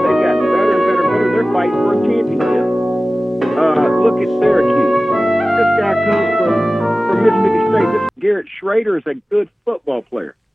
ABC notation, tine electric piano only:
X:1
M:4/4
L:1/16
Q:"Swing 16ths" 1/4=89
K:G#dor
V:1 name="Tine electric piano"
[B,DFGA]4- [B,DFGA] z [B,DFGB]4 [B,DFGc]4 [B,=DF=ABc]2- | [B,=DF=ABc]4 z2 [B,DFA^Bc]4 [=B,DFAc]4 [_B,D=F=GA]2- | [_B,=D=F=G=A]4 z2 [B,DFG^B]4 [_B,DFGA]4- [B,DFGA] z |]